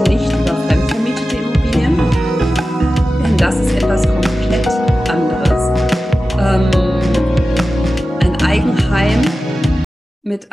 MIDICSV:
0, 0, Header, 1, 7, 480
1, 0, Start_track
1, 0, Key_signature, 5, "minor"
1, 0, Tempo, 833333
1, 35, Time_signature, 4, 2, 24, 8
1, 5671, End_track
2, 0, Start_track
2, 0, Title_t, "Hollow-body jazz guitar"
2, 0, Program_c, 0, 26
2, 1145, Note_on_c, 0, 68, 58
2, 1145, Note_on_c, 0, 71, 70
2, 1234, Note_off_c, 0, 71, 0
2, 1235, Note_off_c, 0, 68, 0
2, 1237, Note_on_c, 0, 70, 72
2, 1243, Note_on_c, 0, 66, 67
2, 1370, Note_off_c, 0, 70, 0
2, 1373, Note_off_c, 0, 66, 0
2, 1379, Note_on_c, 0, 68, 80
2, 1384, Note_on_c, 0, 64, 66
2, 1471, Note_off_c, 0, 68, 0
2, 1474, Note_off_c, 0, 64, 0
2, 1478, Note_on_c, 0, 63, 63
2, 1479, Note_on_c, 0, 66, 76
2, 1607, Note_off_c, 0, 63, 0
2, 1610, Note_off_c, 0, 66, 0
2, 1614, Note_on_c, 0, 63, 70
2, 1616, Note_on_c, 0, 59, 57
2, 1937, Note_off_c, 0, 63, 0
2, 1938, Note_off_c, 0, 59, 0
2, 5671, End_track
3, 0, Start_track
3, 0, Title_t, "String machine"
3, 0, Program_c, 1, 50
3, 35, Note_on_c, 1, 87, 88
3, 36, Note_on_c, 1, 80, 72
3, 37, Note_on_c, 1, 72, 78
3, 985, Note_off_c, 1, 87, 0
3, 986, Note_off_c, 1, 72, 0
3, 986, Note_off_c, 1, 80, 0
3, 1000, Note_on_c, 1, 88, 92
3, 1002, Note_on_c, 1, 78, 71
3, 1003, Note_on_c, 1, 87, 80
3, 1004, Note_on_c, 1, 71, 91
3, 1947, Note_off_c, 1, 88, 0
3, 1948, Note_off_c, 1, 78, 0
3, 1949, Note_off_c, 1, 87, 0
3, 1950, Note_off_c, 1, 71, 0
3, 1960, Note_on_c, 1, 56, 72
3, 1960, Note_on_c, 1, 59, 70
3, 1961, Note_on_c, 1, 66, 89
3, 3858, Note_off_c, 1, 56, 0
3, 3858, Note_off_c, 1, 59, 0
3, 3859, Note_off_c, 1, 66, 0
3, 3880, Note_on_c, 1, 56, 75
3, 3883, Note_on_c, 1, 58, 72
3, 3883, Note_on_c, 1, 61, 83
3, 4828, Note_off_c, 1, 56, 0
3, 4829, Note_off_c, 1, 58, 0
3, 4829, Note_off_c, 1, 61, 0
3, 4838, Note_on_c, 1, 61, 78
3, 4840, Note_on_c, 1, 49, 85
3, 4841, Note_on_c, 1, 63, 78
3, 4842, Note_on_c, 1, 47, 70
3, 4842, Note_on_c, 1, 66, 96
3, 5671, Note_off_c, 1, 47, 0
3, 5671, Note_off_c, 1, 49, 0
3, 5671, Note_off_c, 1, 61, 0
3, 5671, Note_off_c, 1, 63, 0
3, 5671, Note_off_c, 1, 66, 0
3, 5671, End_track
4, 0, Start_track
4, 0, Title_t, "Tine electric piano"
4, 0, Program_c, 2, 4
4, 0, Control_c, 2, 64, 127
4, 0, Note_on_c, 2, 68, 77
4, 0, Note_on_c, 2, 75, 88
4, 39, Note_on_c, 2, 51, 47
4, 42, Control_c, 2, 64, 0
4, 43, Note_on_c, 2, 56, 46
4, 45, Note_on_c, 2, 60, 49
4, 48, Note_on_c, 2, 61, 58
4, 141, Control_c, 2, 64, 127
4, 487, Note_off_c, 2, 75, 0
4, 500, Note_off_c, 2, 68, 0
4, 973, Note_off_c, 2, 51, 0
4, 976, Note_off_c, 2, 56, 0
4, 977, Note_off_c, 2, 60, 0
4, 978, Note_off_c, 2, 61, 0
4, 1002, Control_c, 2, 64, 0
4, 1005, Note_on_c, 2, 52, 59
4, 1007, Note_on_c, 2, 54, 52
4, 1007, Note_on_c, 2, 59, 50
4, 1012, Note_on_c, 2, 63, 62
4, 1118, Control_c, 2, 64, 127
4, 1937, Note_off_c, 2, 52, 0
4, 1937, Note_off_c, 2, 59, 0
4, 1938, Note_off_c, 2, 54, 0
4, 1940, Note_off_c, 2, 63, 0
4, 1961, Control_c, 2, 64, 0
4, 1961, Note_on_c, 2, 54, 53
4, 1962, Note_on_c, 2, 71, 68
4, 1965, Note_on_c, 2, 70, 45
4, 1967, Note_on_c, 2, 59, 46
4, 1969, Note_on_c, 2, 61, 52
4, 1970, Note_on_c, 2, 63, 53
4, 2061, Control_c, 2, 64, 127
4, 2186, Note_off_c, 2, 63, 0
4, 2204, Note_on_c, 2, 75, 82
4, 2205, Note_off_c, 2, 71, 0
4, 2208, Note_on_c, 2, 66, 64
4, 2293, Note_off_c, 2, 54, 0
4, 2295, Note_off_c, 2, 70, 0
4, 2296, Note_off_c, 2, 59, 0
4, 2297, Note_off_c, 2, 61, 0
4, 2658, Note_off_c, 2, 66, 0
4, 2686, Note_on_c, 2, 78, 90
4, 2689, Note_on_c, 2, 70, 76
4, 2694, Note_off_c, 2, 75, 0
4, 3137, Note_off_c, 2, 78, 0
4, 3139, Note_off_c, 2, 70, 0
4, 3171, Note_on_c, 2, 75, 84
4, 3174, Note_on_c, 2, 66, 71
4, 3620, Note_off_c, 2, 75, 0
4, 3621, Note_off_c, 2, 66, 0
4, 3878, Note_on_c, 2, 73, 92
4, 3882, Control_c, 2, 64, 0
4, 3883, Note_on_c, 2, 51, 47
4, 3884, Note_on_c, 2, 56, 44
4, 3888, Note_on_c, 2, 72, 49
4, 3890, Note_on_c, 2, 61, 55
4, 3891, Note_on_c, 2, 65, 74
4, 3966, Control_c, 2, 64, 127
4, 4106, Note_off_c, 2, 65, 0
4, 4111, Note_off_c, 2, 72, 0
4, 4118, Note_on_c, 2, 72, 88
4, 4123, Note_off_c, 2, 73, 0
4, 4132, Note_on_c, 2, 63, 71
4, 4214, Note_off_c, 2, 51, 0
4, 4215, Note_off_c, 2, 56, 0
4, 4218, Note_off_c, 2, 61, 0
4, 4813, Note_off_c, 2, 72, 0
4, 4820, Note_off_c, 2, 63, 0
4, 4839, Note_on_c, 2, 52, 52
4, 4842, Control_c, 2, 64, 0
4, 4842, Note_on_c, 2, 54, 49
4, 4845, Note_on_c, 2, 59, 48
4, 4847, Note_on_c, 2, 63, 63
4, 4947, Control_c, 2, 64, 127
4, 5534, Note_off_c, 2, 52, 0
4, 5535, Note_off_c, 2, 54, 0
4, 5536, Note_off_c, 2, 59, 0
4, 5538, Note_off_c, 2, 63, 0
4, 5671, End_track
5, 0, Start_track
5, 0, Title_t, "Fingered electric bass"
5, 0, Program_c, 3, 33
5, 40, Note_on_c, 3, 34, 91
5, 257, Note_off_c, 3, 34, 0
5, 408, Note_on_c, 3, 36, 75
5, 502, Note_off_c, 3, 36, 0
5, 896, Note_on_c, 3, 37, 80
5, 986, Note_off_c, 3, 37, 0
5, 1001, Note_on_c, 3, 37, 86
5, 1127, Note_off_c, 3, 37, 0
5, 1141, Note_on_c, 3, 34, 87
5, 1229, Note_off_c, 3, 34, 0
5, 1384, Note_on_c, 3, 35, 77
5, 1471, Note_off_c, 3, 35, 0
5, 1621, Note_on_c, 3, 37, 77
5, 1709, Note_off_c, 3, 37, 0
5, 1716, Note_on_c, 3, 37, 81
5, 1845, Note_off_c, 3, 37, 0
5, 1863, Note_on_c, 3, 39, 81
5, 1950, Note_off_c, 3, 39, 0
5, 1961, Note_on_c, 3, 32, 79
5, 2654, Note_off_c, 3, 32, 0
5, 2814, Note_on_c, 3, 34, 80
5, 2905, Note_off_c, 3, 34, 0
5, 3145, Note_on_c, 3, 35, 82
5, 3369, Note_off_c, 3, 35, 0
5, 3530, Note_on_c, 3, 34, 79
5, 3623, Note_off_c, 3, 34, 0
5, 3640, Note_on_c, 3, 35, 86
5, 3858, Note_off_c, 3, 35, 0
5, 3881, Note_on_c, 3, 34, 93
5, 4575, Note_off_c, 3, 34, 0
5, 4737, Note_on_c, 3, 32, 84
5, 4827, Note_off_c, 3, 32, 0
5, 4835, Note_on_c, 3, 37, 91
5, 4964, Note_off_c, 3, 37, 0
5, 5066, Note_on_c, 3, 35, 83
5, 5290, Note_off_c, 3, 35, 0
5, 5556, Note_on_c, 3, 39, 78
5, 5671, Note_off_c, 3, 39, 0
5, 5671, End_track
6, 0, Start_track
6, 0, Title_t, "Muted fingered electric bass strokes"
6, 763, Note_on_c, 9, 29, 44
6, 821, Note_off_c, 9, 29, 0
6, 2685, Note_on_c, 9, 29, 45
6, 2742, Note_off_c, 9, 29, 0
6, 3065, Note_on_c, 9, 29, 44
6, 3122, Note_off_c, 9, 29, 0
6, 4981, Note_on_c, 9, 29, 45
6, 5039, Note_off_c, 9, 29, 0
6, 5671, End_track
7, 0, Start_track
7, 0, Title_t, "Drums"
7, 32, Note_on_c, 9, 42, 98
7, 35, Note_on_c, 9, 36, 115
7, 89, Note_off_c, 9, 42, 0
7, 93, Note_off_c, 9, 36, 0
7, 173, Note_on_c, 9, 42, 42
7, 193, Note_on_c, 9, 37, 32
7, 231, Note_off_c, 9, 42, 0
7, 250, Note_off_c, 9, 37, 0
7, 271, Note_on_c, 9, 42, 56
7, 328, Note_off_c, 9, 42, 0
7, 405, Note_on_c, 9, 36, 93
7, 462, Note_off_c, 9, 36, 0
7, 512, Note_on_c, 9, 42, 66
7, 526, Note_on_c, 9, 37, 114
7, 570, Note_off_c, 9, 42, 0
7, 583, Note_off_c, 9, 37, 0
7, 674, Note_on_c, 9, 37, 29
7, 732, Note_off_c, 9, 37, 0
7, 749, Note_on_c, 9, 42, 67
7, 807, Note_off_c, 9, 42, 0
7, 892, Note_on_c, 9, 36, 86
7, 949, Note_off_c, 9, 36, 0
7, 995, Note_on_c, 9, 42, 81
7, 1053, Note_off_c, 9, 42, 0
7, 1222, Note_on_c, 9, 36, 90
7, 1229, Note_on_c, 9, 42, 60
7, 1279, Note_off_c, 9, 36, 0
7, 1287, Note_off_c, 9, 42, 0
7, 1394, Note_on_c, 9, 37, 36
7, 1452, Note_off_c, 9, 37, 0
7, 1472, Note_on_c, 9, 42, 81
7, 1490, Note_on_c, 9, 37, 109
7, 1530, Note_off_c, 9, 42, 0
7, 1547, Note_off_c, 9, 37, 0
7, 1707, Note_on_c, 9, 42, 59
7, 1712, Note_on_c, 9, 36, 86
7, 1765, Note_off_c, 9, 42, 0
7, 1770, Note_off_c, 9, 36, 0
7, 1872, Note_on_c, 9, 37, 31
7, 1930, Note_off_c, 9, 37, 0
7, 1950, Note_on_c, 9, 42, 96
7, 1956, Note_on_c, 9, 36, 125
7, 2008, Note_off_c, 9, 42, 0
7, 2013, Note_off_c, 9, 36, 0
7, 2115, Note_on_c, 9, 38, 32
7, 2173, Note_off_c, 9, 38, 0
7, 2190, Note_on_c, 9, 42, 66
7, 2248, Note_off_c, 9, 42, 0
7, 2325, Note_on_c, 9, 36, 90
7, 2383, Note_off_c, 9, 36, 0
7, 2436, Note_on_c, 9, 42, 72
7, 2450, Note_on_c, 9, 38, 106
7, 2454, Note_on_c, 9, 26, 86
7, 2494, Note_off_c, 9, 42, 0
7, 2508, Note_off_c, 9, 38, 0
7, 2512, Note_off_c, 9, 26, 0
7, 2595, Note_on_c, 9, 38, 30
7, 2652, Note_off_c, 9, 38, 0
7, 2672, Note_on_c, 9, 42, 69
7, 2729, Note_off_c, 9, 42, 0
7, 2812, Note_on_c, 9, 36, 93
7, 2870, Note_off_c, 9, 36, 0
7, 2913, Note_on_c, 9, 42, 83
7, 2971, Note_off_c, 9, 42, 0
7, 3141, Note_on_c, 9, 36, 89
7, 3144, Note_on_c, 9, 42, 63
7, 3198, Note_off_c, 9, 36, 0
7, 3201, Note_off_c, 9, 42, 0
7, 3315, Note_on_c, 9, 38, 36
7, 3373, Note_off_c, 9, 38, 0
7, 3393, Note_on_c, 9, 42, 77
7, 3411, Note_on_c, 9, 38, 109
7, 3415, Note_on_c, 9, 26, 80
7, 3451, Note_off_c, 9, 42, 0
7, 3468, Note_off_c, 9, 38, 0
7, 3472, Note_off_c, 9, 26, 0
7, 3528, Note_on_c, 9, 36, 84
7, 3586, Note_off_c, 9, 36, 0
7, 3629, Note_on_c, 9, 42, 59
7, 3687, Note_off_c, 9, 42, 0
7, 3875, Note_on_c, 9, 42, 106
7, 3877, Note_on_c, 9, 36, 120
7, 3932, Note_off_c, 9, 42, 0
7, 3935, Note_off_c, 9, 36, 0
7, 4038, Note_on_c, 9, 38, 32
7, 4095, Note_off_c, 9, 38, 0
7, 4115, Note_on_c, 9, 42, 62
7, 4173, Note_off_c, 9, 42, 0
7, 4247, Note_on_c, 9, 36, 89
7, 4305, Note_off_c, 9, 36, 0
7, 4358, Note_on_c, 9, 42, 71
7, 4372, Note_on_c, 9, 38, 99
7, 4376, Note_on_c, 9, 26, 76
7, 4416, Note_off_c, 9, 42, 0
7, 4430, Note_off_c, 9, 38, 0
7, 4434, Note_off_c, 9, 26, 0
7, 4517, Note_on_c, 9, 38, 29
7, 4574, Note_off_c, 9, 38, 0
7, 4593, Note_on_c, 9, 42, 71
7, 4650, Note_off_c, 9, 42, 0
7, 4732, Note_on_c, 9, 36, 91
7, 4790, Note_off_c, 9, 36, 0
7, 4835, Note_on_c, 9, 42, 82
7, 4893, Note_off_c, 9, 42, 0
7, 5062, Note_on_c, 9, 36, 81
7, 5068, Note_on_c, 9, 42, 69
7, 5119, Note_off_c, 9, 36, 0
7, 5125, Note_off_c, 9, 42, 0
7, 5236, Note_on_c, 9, 38, 33
7, 5294, Note_off_c, 9, 38, 0
7, 5319, Note_on_c, 9, 42, 78
7, 5336, Note_on_c, 9, 38, 113
7, 5340, Note_on_c, 9, 26, 83
7, 5376, Note_off_c, 9, 42, 0
7, 5394, Note_off_c, 9, 38, 0
7, 5398, Note_off_c, 9, 26, 0
7, 5551, Note_on_c, 9, 42, 60
7, 5553, Note_on_c, 9, 36, 86
7, 5608, Note_off_c, 9, 42, 0
7, 5611, Note_off_c, 9, 36, 0
7, 5671, End_track
0, 0, End_of_file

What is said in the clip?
nicht über fremdvermietete Immobilien, denn das ist etwas komplett anderes. Ähm, ein Eigenheim mit